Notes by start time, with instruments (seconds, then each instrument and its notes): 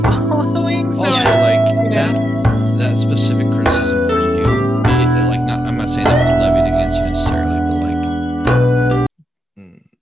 Already playing: electric slide guitar E4
0.04 upright bass A1, tonewheel organ G3 B3 C#4 E4, cajon bass
0.85 cajon slap
1.24 upright bass A1, electric slide guitar E5, cajon slap
2.05 cajon slap
2.44 upright bass A2, cajon bass
3.24 cajon slap
3.65 upright bass E2, electric slide guitar B4, cajon slap
4.09 electric slide guitar A4
4.44 upright bass A2, electric slide guitar G4, cajon bass
4.84 upright bass E1, tonewheel organ G#3 B3 D4 F#5, cajon bass
4.88 electric slide guitar E4
5.65 cajon slap
6.04 upright bass E1, cajon slap
6.11 electric slide guitar E5
6.86 cajon slap
7.26 upright bass E2, cajon bass, cajon slap
8.06 cajon slap
8.45 upright bass B1, cajon slap
8.49 electric slide guitar B4
8.91 electric slide guitar G4